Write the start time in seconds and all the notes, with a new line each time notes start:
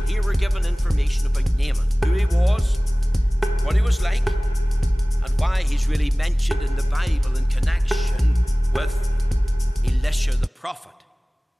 Already playing: D#1
0.07 shaker
0.23 closed hi-hat, shaker
0.34 kick, closed hi-hat, shaker
0.51 closed hi-hat, shaker
0.63 shaker
0.78 D#1, closed hi-hat, shaker
0.90 kick, closed hi-hat, shaker
1.07 closed hi-hat, shaker
1.19 shaker
1.35 closed hi-hat, shaker
1.46 kick, closed hi-hat, shaker
1.63 closed hi-hat, shaker
1.75 shaker
1.91 closed hi-hat, shaker
2.02 A#1, kick, cross-stick, closed hi-hat, shaker
2.19 closed hi-hat, shaker
2.30 A#1, shaker
2.47 closed hi-hat, shaker
2.58 D#1, kick, closed hi-hat, shaker
2.75 closed hi-hat, shaker
2.87 shaker
3.03 closed hi-hat, shaker
3.15 kick, closed hi-hat, shaker
3.31 shaker
3.43 cross-stick, shaker
3.59 closed hi-hat, shaker
3.71 A#1, kick, closed hi-hat, shaker
3.87 closed hi-hat, shaker
3.99 D#1, shaker
4.15 shaker
4.27 kick, cross-stick, closed hi-hat, shaker
4.43 closed hi-hat, shaker
4.55 shaker
4.71 closed hi-hat, shaker
4.83 kick, closed hi-hat, shaker
4.99 closed hi-hat, shaker
5.11 shaker
5.27 D#1, closed hi-hat, shaker
5.39 kick, closed hi-hat, shaker
5.55 closed hi-hat, shaker
5.67 shaker
5.83 closed hi-hat, shaker
5.95 kick, closed hi-hat, shaker
6.11 closed hi-hat, shaker
6.23 shaker
6.39 closed hi-hat, shaker
6.51 kick, cross-stick, closed hi-hat, shaker
6.67 closed hi-hat, shaker
6.79 shaker
6.95 closed hi-hat, shaker
7.07 D#1, kick, closed hi-hat, shaker
7.23 closed hi-hat, shaker
7.35 shaker
7.51 closed hi-hat, shaker
7.63 kick, closed hi-hat, shaker
7.80 shaker
7.91 cross-stick, shaker
8.07 closed hi-hat, shaker
8.19 A#1, kick, closed hi-hat, shaker
8.36 closed hi-hat, shaker
8.47 D#1, shaker
8.64 shaker
8.75 kick, cross-stick, closed hi-hat, shaker
8.91 closed hi-hat, shaker
9.04 shaker
9.20 closed hi-hat, shaker
9.31 kick, closed hi-hat, shaker
9.48 closed hi-hat, shaker
9.60 shaker
9.76 D#1, closed hi-hat, shaker
9.87 kick, closed hi-hat, shaker
10.04 closed hi-hat, shaker
10.16 shaker
10.32 closed hi-hat, shaker
10.43 kick, closed hi-hat, shaker